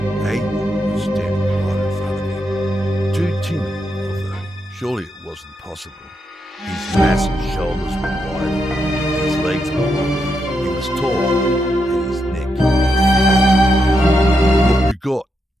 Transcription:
Already playing: double bass section G#1, cello section G#2, french horn section G3 C5, viola section G4, violin section C5 D#5
1.29 double bass section G1, cello section G2, viola section G4, violin section D#6 A6
4.13 reverse cymbal
6.59 cello section G#3, violin section G#5 G#6
6.93 double bass section C2, timpani C3, french horn section G3 D#4, cello section G3, viola section G3 D#4, violin section G5 C6 G6, impact
7.67 violin section F6
8.04 felt piano G6
8.35 cello section D#3, french horn section G3 D#4, violin section D#5 D#6
8.71 felt piano B6
9.76 timpani C3, cello section D3, french horn section G3 F4, viola section F4, violin section D5 D6
10.47 cello section C3, violin section C5 C6
11.17 french horn section G3 F4
12.58 double bass section C2, timpani C3, french horn section G3 D#4, cello section G3, viola section G3 D#4, violin section D#5 G5 C#6 G6
13.29 felt piano G6
13.99 cello section F3, french horn section G3 D#4, violin section F5 F6

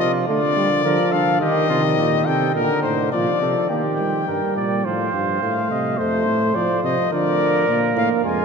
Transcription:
Already playing: euphonium F3, trumpet F4
0.00 bass trombone C3, trumpet D#5
0.28 bass trombone D3, euphonium A3, trumpet F4 D5
0.56 euphonium G3
0.84 bass trombone D3, euphonium F3, trumpet A#4
1.12 bass trombone D3, trumpet A4 F5
1.40 euphonium D#3, bass trombone D#3, trumpet G4 D#5
1.70 bass trombone C3, trumpet F4
1.98 bass trombone A#2, trumpet G4
2.26 bass trombone C3, trumpet A4 G5
2.55 bass trombone A#2, euphonium D3, trumpet A#4
2.83 bass trombone A2, trumpet C5
3.12 bass trombone A#2, euphonium F3, trumpet F4 D5
3.41 bass trombone C3, trumpet A4
3.69 bass trombone D#3, euphonium A#3, trumpet G4 G5
3.98 euphonium G3
4.27 bass trombone G2, euphonium G3, trumpet A#4
4.56 bass trombone A#2, trumpet D5
4.85 bass trombone A2, euphonium F3, trumpet C5 F5
5.14 bass trombone G2
5.41 bass trombone A2, euphonium A3, trumpet F5
5.70 bass trombone C3, trumpet D#5
5.98 bass trombone F2, euphonium A3, trumpet C5
6.27 bass trombone A2
6.55 bass trombone A2, euphonium F3, trumpet D5
6.83 bass trombone C3, trumpet D#5
7.11 bass trombone D3, euphonium F3, trumpet A#4 D5
7.68 bass trombone A#2, euphonium A#3
7.96 bass trombone A2, trumpet F5
8.24 bass trombone F2, euphonium G#3, trumpet F4 G#5

